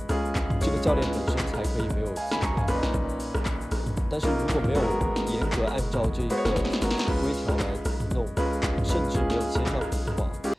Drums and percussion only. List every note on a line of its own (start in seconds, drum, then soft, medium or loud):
0.09 cross-stick medium
0.09 open hi-hat soft
0.09 shaker medium
0.25 shaker medium
0.35 kick loud
0.35 clap loud
0.35 shaker medium
0.50 kick medium
0.50 mid tom loud
0.50 shaker soft
0.61 open hi-hat medium
0.61 shaker loud
0.77 shaker soft
0.87 kick loud
0.87 shaker medium
1.02 snare medium
1.02 shaker medium
1.13 open hi-hat soft
1.13 shaker medium
1.28 cross-stick loud
1.28 shaker medium
1.39 kick medium
1.39 clap loud
1.39 shaker medium
1.54 cross-stick loud
1.54 shaker medium
1.64 open hi-hat medium
1.64 shaker medium
1.79 cross-stick medium
1.79 mid tom medium
1.79 shaker medium
1.90 kick loud
1.90 shaker medium
2.06 shaker medium
2.16 open hi-hat soft
2.16 shaker medium
2.31 cross-stick medium
2.31 snare medium
2.31 shaker medium
2.42 kick loud
2.42 clap loud
2.42 shaker medium
2.57 kick medium
2.57 mid tom medium
2.57 shaker soft
2.68 cross-stick loud
2.68 open hi-hat medium
2.68 shaker medium
2.83 snare medium
2.83 shaker soft
2.94 kick loud
2.94 shaker medium
3.09 shaker medium
3.20 open hi-hat soft
3.20 shaker medium
3.35 cross-stick loud
3.35 shaker medium
3.45 kick medium
3.45 clap medium
3.45 shaker medium
3.61 shaker medium
3.71 cross-stick medium
3.71 open hi-hat medium
3.71 shaker medium
3.86 mid tom medium
3.86 shaker medium
3.97 kick loud
3.97 shaker medium
4.13 shaker soft
4.23 cross-stick loud
4.23 open hi-hat soft
4.23 shaker medium
4.39 shaker medium
4.49 kick loud
4.49 clap loud
4.49 shaker medium
4.64 kick medium
4.64 mid tom loud
4.64 shaker soft
4.75 open hi-hat medium
4.75 shaker loud
4.91 shaker soft
5.01 kick loud
5.01 shaker medium
5.16 snare medium
5.16 shaker soft
5.27 open hi-hat soft
5.27 shaker medium
5.42 cross-stick loud
5.42 shaker medium
5.52 kick loud
5.52 clap loud
5.52 shaker medium
5.67 cross-stick loud
5.67 shaker medium
5.78 open hi-hat medium
5.78 shaker loud
5.93 cross-stick medium
5.93 mid tom medium
5.93 shaker medium
6.04 kick loud
6.04 shaker medium
6.20 shaker medium
6.30 open hi-hat soft
6.30 shaker medium
6.45 cross-stick medium
6.45 snare medium
6.45 shaker medium
6.56 kick loud
6.56 snare medium
6.56 shaker medium
6.65 snare medium
6.72 snare medium
6.72 shaker soft
6.82 snare medium
6.82 open hi-hat medium
6.82 shaker loud
6.91 snare loud
6.97 snare loud
6.97 shaker soft
7.08 kick loud
7.08 crash medium
7.23 shaker medium
7.34 open hi-hat medium
7.34 shaker medium
7.48 cross-stick loud
7.48 shaker medium
7.59 kick loud
7.59 clap medium
7.59 shaker medium
7.75 shaker medium
7.85 cross-stick loud
7.85 open hi-hat medium
7.85 shaker medium
8.00 mid tom medium
8.00 shaker medium
8.11 kick loud
8.11 shaker medium
8.27 shaker medium
8.37 cross-stick medium
8.37 open hi-hat soft
8.37 shaker medium
8.53 shaker medium
8.63 kick loud
8.63 clap loud
8.63 shaker medium
8.78 kick medium
8.78 mid tom loud
8.78 shaker soft
8.89 open hi-hat medium
8.89 shaker loud
9.04 shaker soft
9.15 kick loud
9.15 shaker medium
9.30 snare medium
9.30 shaker soft
9.41 open hi-hat soft
9.41 shaker medium
9.55 cross-stick loud
9.55 shaker medium
9.66 kick loud
9.66 clap medium
9.66 shaker medium
9.81 cross-stick loud
9.81 shaker medium
9.92 open hi-hat medium
9.92 shaker loud
10.07 cross-stick medium
10.07 mid tom medium
10.07 shaker soft
10.17 kick loud
10.17 shaker medium
10.34 shaker medium
10.44 open hi-hat soft
10.44 shaker medium